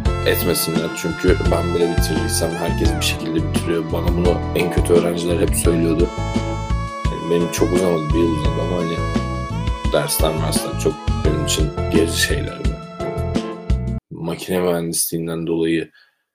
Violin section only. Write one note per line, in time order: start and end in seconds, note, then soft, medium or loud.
0.05 2.81 F4 medium
0.05 2.81 A5 medium
0.05 2.81 E6 medium
2.85 5.61 F#4 medium
2.85 5.61 D5 medium
2.85 5.61 B5 medium
5.64 10.78 C#5 medium
5.64 10.78 C#6 medium
10.89 10.98 A4 medium
10.89 10.98 A5 medium
10.99 11.07 B4 medium
10.99 11.07 B5 medium
11.08 11.16 C#5 medium
11.08 11.16 C#6 medium
11.17 11.25 D5 medium
11.17 11.25 D6 medium
11.26 13.66 E5 medium
11.26 13.66 E6 loud